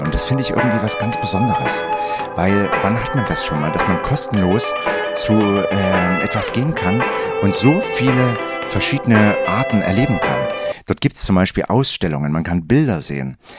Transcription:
<<
  \new Staff \with { instrumentName = "Lead electric guitar" } { \time 4/4 \key a \minor \tempo 4 = 112 r4. d''16 gis''4 gis''16 gis''4 | r1 | d''16 gis'16 d''16 d''16 gis'16 d''16 d''16 gis'16 d''16 d''16 gis'16 d''16 e''4 | r8 a'4. c''8 a'8 g'8 e'8~ |
e'8 r8 c''8 e''4. d''8 d''8 | }
  \new Staff \with { instrumentName = "Clean electric guitar" } { \time 4/4 \key a \minor r1 | r8 a'16 e'16 a'16 e'16 a'16 e'16 a'16 e'16 e'4 r8 | r1 | r1 |
r1 | }
  \new Staff \with { instrumentName = "Clean electric guitar" } { \time 4/4 \key a \minor r4 <e d' gis' b'>8 r4. <e d' gis' b'>8 r8 | r4 <a c' g' b'>8 r4. <a c' g' b'>8 r8 | r4 <e b d' gis'>8 r4. <e b d' gis'>8 r8 | r4 <a c' g' b'>8 r4. <a c' g' b'>8 r8 |
r4 <a c' g' b'>8 r4. <a c' g' b'>8 r8 | }
  \new Staff \with { instrumentName = "Tonewheel organ" } { \time 4/4 \key a \minor <b d' gis'>1 | <b c' g'>1 | <b d' gis'>1 | <b c' g'>1~ |
<b c' g'>1 | }
  \new Staff \with { instrumentName = "Fingered electric bass" } { \clef bass \time 4/4 \key a \minor e,,8 r4. e,8 r16 d,16 b,,16 e,16 r16 e,,16 | a,,8 a,,8 r16 a,,4 r16 e,8 e,16 a,,8 r16 | e,,8 r4. e,8 d,,8 e,,8 gis,,8 | a,,8 a,,8 r16 a,,4 r16 e,8 e,16 a,,8 r16 |
c,8 r4. a,8 r16 g,,16 e,16 a,16 r16 a,,16 | }
  \new DrumStaff \with { instrumentName = "Drums" } \drummode { \time 4/4 <hh bd>4 <hh sn>4 <hh bd>4 <hh sn>8 bd8 | <hh bd>4 <hh sn>4 <hh bd>4 <hh sn>8 bd8 | <hh bd>4 <hh sn>4 <hh bd>4 <hh sn>8 bd8 | <hh bd>4 <hh sn>4 <hh bd>4 <hh sn>8 bd8 |
<hh bd>4 <hh sn>8 sn8 <hh bd>4 <hh sn>8 bd8 | }
>>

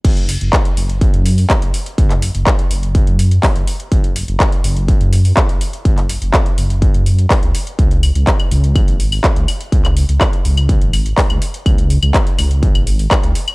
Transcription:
<<
  \new Staff \with { instrumentName = "Detuned saw bass" } { \clef bass \time 4/4 \key cis \phrygian \tempo 4 = 124 fis,,8. fis,,16 r8 fis,,8. fis,8. r16 fis,,16 r8 | fis,,8. fis,,16 r8 fis,,8. fis,8. r16 fis,,16 r8 | fis,,8. fis,,16 r8 fis,,8. fis,8. r16 fis,,16 r8 | fis,,8. fis,,16 r8 fis,,8. fis,8. r16 cis,16 r8 |
cis,8. cis,16 r8 cis,8. gis,,8. r16 cis,16 r8 | cis,8. cis,16 r8 cis,8. gis,,8. r16 cis,16 r8 | cis,8. cis,16 r8 cis,8. gis,,8. r16 cis,16 r8 | }
  \new DrumStaff \with { instrumentName = "Drums" } \drummode { \time 4/4 <cymc hh bd>16 hh16 hho16 hh16 <hc hh bd>16 hh16 hho16 hh16 <hh bd>16 hh16 hho16 hho16 <hc hh bd>16 hh16 hho16 hh16 | <hh bd>16 <hc hh>16 hho16 hh16 <hc hh bd>16 hh16 hho16 hh16 <hh bd>16 hh16 hho16 hh16 <hc hho bd>16 hh16 hho16 hh16 | <hh bd>16 hh16 hho16 hh16 <hc hh bd>16 hh16 hho16 hh16 <hh bd>16 hh16 hho16 hho16 <hc hh bd>16 hh16 hho16 hh16 | <hh bd>16 <hc hh>16 hho16 hh16 <hc hh bd>16 hh16 hho16 hh16 <hh bd>16 hh16 hho16 hh16 <hc hho bd>16 hh16 hho16 hh16 |
<hh bd>16 hh16 <cl hho>16 hh16 <hc hh bd>16 <cl hh>16 hho16 hh16 <cl hh bd>16 hh16 hho16 <cl hho>16 <hc hh bd>16 hh16 <cl hho>16 hh16 | <hh bd>16 <hc cl hh>16 hho16 hh16 <hc cl hh bd>16 hh16 hho16 <cl hh>16 <hh bd>16 hh16 <cl hho>16 hh16 <hc hho bd>16 <cl hh>16 hho16 hh16 | <cl hh bd>16 hh16 hho16 <cl hh>16 <hc hh bd>16 hh16 <cl hho>16 hh16 <hh bd>16 <cl hh>16 hho16 hho16 <hc cl hh bd>16 hh16 hho16 <cl hh>16 | }
>>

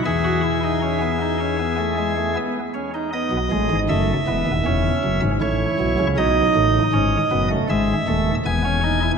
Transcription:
<<
  \new Staff \with { instrumentName = "Pipe organ" } { \time 4/4 \key e \major \tempo 4 = 79 << { e''2.~ e''8 r8 | dis''4 e''2 cis''4 | dis''2 e''4 gis''4 | } \\ { gis'16 fis'16 e'16 dis'16 cis'16 b16 dis'16 cis'16 b16 a16 gis16 a16 b8 cis'16 dis'16 | b8 gis8 a8 b8 cis'4 e'4 | dis'4 cis'8 b16 a16 gis8 a8 b16 cis'16 dis'16 e'16 | } >> }
  \new Staff \with { instrumentName = "Pipe organ" } { \clef bass \time 4/4 \key e \major <e, e>2.~ <e, e>8 r8 | r16 <b,, b,>16 <a,, a,>16 <gis,, gis,>16 <fis,, fis,>8 <e,, e,>16 <dis,, dis,>16 <e,, e,>8 <fis,, fis,>16 <gis,, gis,>16 <a,, a,>8 <b,, b,>16 <cis, cis>16 | <b,, b,>8 <a,, a,>8 <gis,, gis,>8 <fis,, fis,>8 <gis,, gis,>8 <dis,, dis,>8 <e,, e,>4 | }
>>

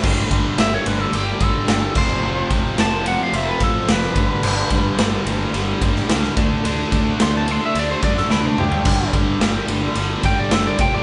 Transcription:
<<
  \new Staff \with { instrumentName = "Lead electric guitar" } { \time 4/4 \key g \lydian \tempo 4 = 109 r4 e''16 cis''16 b'16 a'16 g'8 a'4 c''8~ | c''8 r8 a''8 fis''16 f''16 e''16 b'16 a'8 b'4~ | b'2 r2 | r4 c'''16 a''16 c'''16 e''16 d''16 c''16 d''16 a'16 e'16 d'16 g'8~ |
g'8 r2 g''16 d''16 a'16 d''16 g''16 d''16 | }
  \new Staff \with { instrumentName = "Distorted electric guitar" } { \clef bass \time 4/4 \key g \lydian <g, d g>8 <g, d g>8 <g, d g>8 <g, d g>8 <g, d g>8 <g, d g>8 <g, d g>8 <f, c f>8 | <f, c f>8 <f, c f>8 <f, c f>8 <f, c f>8 <f, c f>8 <f, c f>8 <f, c f>8 <g, d g>8 | <g, d g>8 <g, d g>8 <g, d g>8 <g, d g>8 <g, d g>8 <g, d g>8 <g, d g>8 <d a d'>8 | <d a d'>8 <d a d'>8 <d a d'>8 <d a d'>8 <d a d'>8 <d a d'>8 <d a d'>8 <d a d'>8 |
<g, d g>8 <g, d g>8 <g, d g>8 <g, d g>8 <g, d g>8 <g, d g>8 <g, d g>8 <f, c f>8 | }
  \new Staff \with { instrumentName = "Overdriven electric guitar" } { \clef bass \time 4/4 \key g \lydian <g, d g>8 <g, d g>8 <g, d g>8 <g, d g>8 <g, d g>8 <g, d g>8 <g, d g>8 <f, c f>8 | <f, c f>8 <f, c f>8 <f, c f>8 <f, c f>8 <f, c f>8 <f, c f>8 <f, c f>8 <g, d g>8 | <g, d g>8 <g, d g>8 <g, d g>8 <g, d g>8 <g, d g>8 <g, d g>8 <g, d g>8 <d a d'>8 | <d a d'>8 <d a d'>8 <d a d'>8 <d a d'>8 <d a d'>8 <d a d'>8 <d a d'>8 <d a d'>8 |
<g, d g>8 <g, d g>8 <g, d g>8 <g, d g>8 <g, d g>8 <g, d g>8 <g, d g>8 <f, c f>8 | }
  \new Staff \with { instrumentName = "Overdriven electric guitar" } { \clef bass \time 4/4 \key g \lydian <g, d g>8 <g, d g>8 <g, d g>8 <g, d g>8 <g, d g>8 <g, d g>8 <g, d g>8 <f, c f>8 | <f, c f>8 <f, c f>8 <f, c f>8 <f, c f>8 <f, c f>8 <f, c f>8 <f, c f>8 <g, d g>8 | <g, d g>8 <g, d g>8 <g, d g>8 <g, d g>8 <g, d g>8 <g, d g>8 <g, d g>8 <d a d'>8 | <d a d'>8 <d a d'>8 <d a d'>8 <d a d'>8 <d a d'>8 <d a d'>8 <d a d'>8 <d a d'>8 |
<g, d g>8 <g, d g>8 <g, d g>8 <g, d g>8 <g, d g>8 <g, d g>8 <g, d g>8 <f, c f>8 | }
  \new Staff \with { instrumentName = "Picked electric bass" } { \clef bass \time 4/4 \key g \lydian g,,8 g,,8 g,,8 g,,8 g,,8 g,,8 g,,8 f,,8 | f,,8 f,,8 f,,4 f,,8 a,,8 f,,8 g,,8 | g,,8 g,,8 g,,8 g,,8 g,,8 g,,8 cis,8 d,8 | d,8 d,8 d,4 d,8 fis,8 d,8 d,8 |
g,,8 g,,8 g,,8 g,,8 g,,8 g,,8 fis,,8 f,,8 | }
  \new DrumStaff \with { instrumentName = "Drums" } \drummode { \time 4/4 <cymc bd>8 <bd cymr>8 <cymr sn>8 cymr8 cymr8 <bd cymr>8 <cymr sn>8 <cymc bd>8 | r8 <bd cymr>8 <cymr sn>8 cymr8 cymr8 <bd cymr>8 <cymr sn>16 sn16 <bd cymr>8 | cymc8 <bd cymr>8 <cymr sn>8 cymr8 cymr8 <bd cymr>16 sn16 <cymr sn>16 sn16 <bd cymr>8 | cymr8 <bd cymr>8 <cymr sn>8 cymr8 cymr8 <bd cymr>16 sn16 sn16 tommh16 toml16 tomfh16 |
<cymc bd>8 <bd cymr>8 <cymr sn>8 cymr8 cymr8 <bd cymr>8 <cymr sn>8 <bd cymr>8 | }
>>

